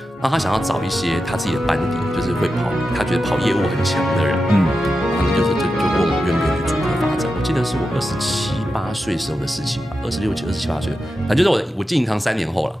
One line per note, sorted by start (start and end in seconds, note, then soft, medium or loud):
0.00 0.19 C#3 soft
0.00 0.18 G#3 soft
0.00 0.20 F4 soft
0.00 0.15 G#4 soft
0.00 0.16 C#5 medium
0.18 0.25 C#3 soft
0.18 0.36 C#4 soft
0.18 0.26 C#4 soft
0.18 0.37 C#4 medium
0.18 0.37 C#5 medium
0.18 0.26 F6 soft
0.36 0.44 F#1 soft
0.36 0.45 C#3 medium
0.36 0.88 C#3 medium
0.36 0.54 D#3 medium
0.36 0.44 A#3 medium
0.36 0.88 A#3 soft
0.36 0.45 D#4 medium
0.36 0.55 D#4 medium
0.36 0.56 D#4 medium
0.36 0.87 F#4 soft
0.36 1.48 A#4 medium
0.36 0.55 D#5 medium
0.36 1.47 C#6 medium
0.54 0.63 F#1 medium
0.54 0.72 C#3 medium
0.54 0.62 C#3 soft
0.54 0.62 A#3 soft
0.54 0.73 C#4 medium
0.54 0.74 C#4 medium
0.54 0.74 C#5 medium
0.73 0.81 F#1 soft
0.73 0.80 G#2 medium
0.73 0.81 C#3 soft
0.73 0.91 G#3 medium
0.73 0.92 G#3 medium
0.73 0.83 G#3 medium
0.73 0.81 A#3 soft
0.73 0.92 G#4 medium
0.91 0.99 F#1 medium
0.91 0.98 A#2 medium
0.91 1.04 C#3 soft
0.91 0.99 C#3 medium
0.91 1.09 A#3 medium
0.91 1.44 A#3 medium
0.91 1.00 A#3 medium
0.91 0.99 A#3 medium
0.91 1.00 A#3 medium
0.91 1.47 F#4 medium
0.91 1.10 A#4 medium
1.08 1.17 F#1 medium
1.08 1.17 C#3 soft
1.08 1.17 C#3 medium
1.08 1.17 A#3 soft
1.08 1.26 C#4 medium
1.08 1.27 C#4 medium
1.08 1.27 C#5 medium
1.12 1.28 C#4 medium
1.20 1.46 C#3 soft
1.27 1.35 F#1 soft
1.27 1.45 A#2 medium
1.27 1.35 C#3 medium
1.27 1.45 A#3 medium
1.27 1.35 A#3 medium
1.27 1.45 A#3 medium
1.27 1.46 A#3 medium
1.27 1.45 A#4 medium
1.45 1.53 G#1 medium
1.45 2.34 B2 medium
1.45 2.51 E3 medium
1.45 1.53 E3 medium
1.45 2.34 B3 medium
1.45 2.33 B3 medium
1.45 2.51 B3 medium
1.45 1.53 B3 medium
1.45 2.35 B3 medium
1.45 2.53 G#4 medium
1.45 2.51 B4 medium
1.45 2.35 B4 medium
1.45 2.55 E6 medium
1.64 1.71 G#1 medium
1.64 1.72 E3 medium
1.64 1.71 B3 soft
1.82 1.89 G#1 medium
1.82 1.89 E3 soft
1.82 1.89 B3 soft
1.99 2.06 G#1 medium
1.99 2.07 E3 medium
1.99 2.08 B3 medium
2.16 2.24 G#1 medium
2.16 2.25 E3 soft
2.16 2.24 B3 medium
2.34 2.42 G#1 medium
2.34 2.52 D#3 medium
2.34 2.42 E3 medium
2.34 2.42 B3 medium
2.34 2.54 D#4 medium
2.34 2.53 D#4 medium
2.34 2.53 D#5 medium
2.52 2.60 B1 medium
2.52 2.70 F3 medium
2.52 3.05 F#3 medium
2.52 2.61 F#3 medium
2.52 3.05 B3 medium
2.52 2.60 B3 medium
2.52 2.59 F4 medium
2.52 2.72 F4 medium
2.52 2.71 F4 medium
2.52 4.68 F#4 medium
2.52 3.05 B4 medium
2.52 2.72 F5 medium
2.52 3.59 B5 medium
2.70 2.77 B1 medium
2.70 2.77 D#3 medium
2.70 2.78 F#3 medium
2.70 2.78 B3 medium
2.70 2.91 D#4 medium
2.70 2.88 D#4 medium
2.70 2.89 D#4 medium
2.70 2.89 D#5 medium
2.89 2.96 B1 medium
2.89 3.06 A#2 medium
2.89 2.96 F#3 medium
2.89 3.06 A#3 medium
2.89 3.07 A#3 medium
2.89 3.06 A#3 medium
2.89 2.96 B3 soft
2.89 3.07 A#4 medium
3.05 3.14 B1 medium
3.05 3.23 B2 medium
3.05 3.14 F#3 medium
3.05 3.59 F#3 medium
3.05 3.24 B3 medium
3.05 3.13 B3 medium
3.05 3.24 B3 medium
3.05 3.59 B3 medium
3.05 3.16 B3 medium
3.05 3.61 B4 medium
3.05 3.25 B4 medium
3.23 3.31 B1 medium
3.23 3.31 D#3 medium
3.23 3.31 F#3 medium
3.23 3.31 B3 medium
3.23 3.41 D#4 medium
3.23 3.42 D#4 medium
3.23 3.42 D#5 medium
3.40 3.49 B1 medium
3.40 3.49 B2 medium
3.40 3.49 F#3 medium
3.40 3.58 B3 medium
3.40 3.48 B3 medium
3.40 3.59 B3 medium
3.40 3.50 B3 medium
3.40 3.60 B4 loud
3.57 3.67 F#2 medium
3.57 4.46 C#3 loud
3.57 4.65 C#3 medium
3.57 3.67 F#3 medium
3.57 3.66 A#3 medium
3.57 4.46 C#4 medium
3.57 4.51 C#4 loud
3.57 4.49 C#4 medium
3.57 4.66 C#4 medium
3.57 4.68 A#4 medium
3.57 4.67 A#5 medium
3.62 4.50 C#5 loud
3.77 3.84 F#2 medium
3.77 3.85 F#3 medium
3.77 3.85 A#3 medium
3.94 4.02 F#2 medium
3.94 4.02 F#3 medium
3.94 4.02 A#3 medium
4.12 4.20 F#2 medium
4.12 4.20 F#3 medium
4.12 4.20 A#3 medium
4.30 4.38 F#2 medium
4.30 4.37 F#3 medium
4.30 4.37 A#3 medium
4.47 4.55 F#2 medium
4.47 4.66 D#3 medium
4.47 4.54 F#3 medium
4.47 4.54 A#3 medium
4.47 4.55 D#4 medium
4.47 4.66 D#4 medium
4.47 4.65 D#4 medium
4.47 4.56 D#5 medium
4.64 4.73 C#2 medium
4.64 5.72 C#3 medium
4.64 5.01 F3 medium
4.64 4.72 G#3 medium
4.64 4.72 C#4 medium
4.64 5.72 C#4 medium
4.64 5.00 F4 medium
4.64 5.01 F4 medium
4.64 5.72 G#4 medium
4.64 6.82 G#4 medium
4.64 5.01 F5 loud
4.64 5.49 C#6 medium
4.83 4.91 C#2 medium
4.83 4.90 G#3 medium
4.83 4.90 C#4 medium
5.00 5.08 C#2 medium
5.00 5.09 G#3 medium
5.00 5.55 A#3 loud
5.00 5.09 C#4 medium
5.00 5.55 A#4 loud
5.00 5.54 A#4 loud
5.00 5.58 A#4 medium
5.00 5.56 A#5 loud
5.19 5.26 C#2 medium
5.19 5.26 G#3 medium
5.19 5.26 C#4 medium
5.36 5.44 C#2 medium
5.36 5.44 G#3 medium
5.36 5.44 C#4 medium
5.54 5.62 C#2 medium
5.54 5.63 G#3 medium
5.54 5.73 G#3 medium
5.54 5.63 C#4 medium
5.54 5.70 G#4 medium
5.54 5.72 G#4 medium
5.54 5.74 G#4 medium
5.54 5.73 G#5 medium
5.72 5.80 C#2 medium
5.72 5.81 E3 medium
5.72 6.27 E3 medium
5.72 6.09 G#3 loud
5.72 5.81 C#4 medium
5.72 6.26 C#4 medium
5.72 6.08 G#4 medium
5.72 6.25 G#4 medium
5.72 6.09 G#4 loud
5.72 6.13 G#4 loud
5.72 6.09 G#5 loud
5.72 6.84 E6 medium
5.91 5.98 C#2 medium
5.91 6.00 E3 medium
5.91 5.99 C#4 medium
6.09 6.16 C#2 medium
6.09 6.17 E3 medium
6.09 6.27 F#3 medium
6.09 6.17 C#4 soft
6.09 6.17 F#4 medium
6.09 6.28 F#4 medium
6.09 6.18 F#5 loud
6.26 6.35 C#2 medium
6.26 6.63 E3 medium
6.26 6.81 E3 medium
6.26 6.35 E3 medium
6.26 6.81 C#4 medium
6.26 6.36 C#4 medium
6.26 6.63 E4 medium
6.26 6.63 E4 loud
6.26 6.80 G#4 medium
6.26 6.63 E5 medium
6.46 6.53 C#2 medium
6.46 6.54 E3 medium
6.46 6.54 C#4 medium
6.62 6.71 C#2 medium
6.62 6.82 D#3 medium
6.62 6.71 E3 medium
6.62 6.71 C#4 medium
6.62 6.81 D#4 medium
6.62 6.82 D#4 medium
6.62 6.72 D#4 medium
6.62 6.82 D#5 medium
6.81 6.89 B1 medium
6.81 7.00 F3 medium
6.81 6.90 F#3 medium
6.81 7.33 F#3 medium
6.81 6.89 D#4 medium
6.81 7.33 D#4 medium
6.81 6.99 F4 medium
6.81 7.03 F4 medium
6.81 7.32 F#4 medium
6.81 7.61 F#4 medium
6.81 7.00 F5 medium
6.81 7.63 D#6 medium
6.99 7.08 B1 medium
6.99 7.18 D#3 medium
6.99 7.07 F#3 medium
6.99 7.07 D#4 medium
6.99 7.18 D#4 medium
6.99 7.20 D#4 medium
6.99 7.18 D#5 medium
7.17 7.26 B1 medium
7.17 7.25 A#2 medium
7.17 7.25 F#3 soft
7.17 7.36 A#3 medium
7.17 7.37 A#3 medium
7.17 7.25 D#4 soft
7.17 7.37 A#4 medium
7.36 7.44 B1 medium
7.36 7.72 B2 medium
7.36 7.43 F#3 medium
7.36 7.90 F#3 medium
7.36 7.72 B3 medium
7.36 7.73 B3 medium
7.36 7.43 D#4 medium
7.36 7.90 D#4 medium
7.36 7.92 F#4 medium
7.36 7.73 B4 medium
7.54 7.62 B1 medium
7.54 7.61 F#3 medium
7.54 7.61 D#4 medium
7.72 7.80 B1 soft
7.72 7.91 A#2 medium
7.72 7.79 F#3 medium
7.72 7.91 A#3 medium
7.72 7.82 A#3 medium
7.72 7.90 A#3 medium
7.72 7.80 D#4 medium
7.72 7.92 A#4 medium
7.90 7.99 C#2 medium
7.90 8.84 G#2 medium
7.90 7.98 F3 medium
7.90 8.84 F3 medium
7.90 8.81 G#3 medium
7.90 8.82 G#3 medium
7.90 8.84 G#3 medium
7.90 7.98 C#4 medium
7.90 8.84 C#4 medium
7.90 8.79 F4 medium
7.90 8.83 G#4 medium
7.90 8.84 G#4 medium
7.90 8.79 C#6 medium
8.09 8.17 C#2 medium
8.09 8.17 F3 soft
8.09 8.17 C#4 medium
8.28 8.35 C#2 medium
8.28 8.36 F3 soft
8.28 8.36 C#4 soft
8.47 8.54 C#2 medium
8.47 8.54 F3 soft
8.47 8.54 C#4 soft
8.65 8.72 C#2 medium
8.65 8.72 F3 soft
8.65 8.72 C#4 soft
8.83 8.91 C#2 soft
8.83 8.91 F3 medium
8.83 8.91 C#4 medium
9.01 9.08 C#2 soft
9.01 9.09 C#2 soft
9.01 10.06 G#3 soft
9.01 9.19 C#4 soft
9.01 10.06 F4 soft
9.01 9.20 G#4 soft
9.01 9.19 F5 soft
9.20 9.27 C#2 soft
9.20 9.37 C#4 soft
9.20 9.38 G#4 soft
9.20 9.37 F5 soft
9.38 9.45 C#2 soft
9.38 9.46 C#2 soft
9.38 9.56 C#4 soft
9.38 9.57 G#4 soft
9.38 9.56 F5 soft
9.56 9.63 C#2 soft
9.56 9.64 C#2 soft
9.56 9.73 C#4 soft
9.56 9.73 G#4 soft
9.56 9.74 F5 soft
9.74 9.81 C#2 soft
9.74 9.82 C#2 soft
9.74 9.91 C#4 soft
9.74 9.91 G#4 soft
9.74 9.92 F5 soft
9.91 9.98 C#2 soft
9.91 10.00 C#2 soft
9.91 10.10 C#4 soft
9.91 10.09 G#4 soft
9.91 10.10 F5 soft
10.10 10.17 D#2 soft
10.10 11.13 G3 soft
10.10 10.27 A#3 soft
10.10 11.14 D#4 medium
10.10 10.27 G4 soft
10.10 10.27 D#5 soft
10.27 10.34 D#2 soft
10.27 10.35 D#2 soft
10.27 10.46 A#3 soft
10.27 10.44 G4 soft
10.27 10.45 D#5 soft
10.45 10.52 D#2 soft
10.45 10.53 D#2 soft
10.45 10.64 A#3 soft
10.45 10.63 G4 soft
10.45 10.62 D#5 soft
10.63 10.71 D#2 medium
10.63 10.82 A#3 soft
10.63 10.81 G4 soft
10.63 10.79 D#5 soft
10.80 10.88 D#2 soft
10.80 10.88 D#2 medium
10.80 11.00 A#3 soft
10.80 10.99 G4 soft
10.80 10.97 D#5 soft
10.98 11.06 D#2 soft
10.98 11.07 D#2 soft
10.98 11.17 A#3 medium
10.98 11.17 G4 soft
10.98 11.16 D#5 soft
11.17 11.25 F#1 medium
11.17 11.25 F#2 medium
11.17 11.50 A#3 medium
11.17 11.35 A#3 soft
11.17 11.50 C#4 medium
11.17 11.35 F#4 soft
11.17 11.34 C#5 soft
11.35 11.43 F#1 soft
11.35 11.42 F#2 medium
11.35 11.50 A#3 soft
11.35 11.50 F#4 soft
11.35 11.50 C#5 soft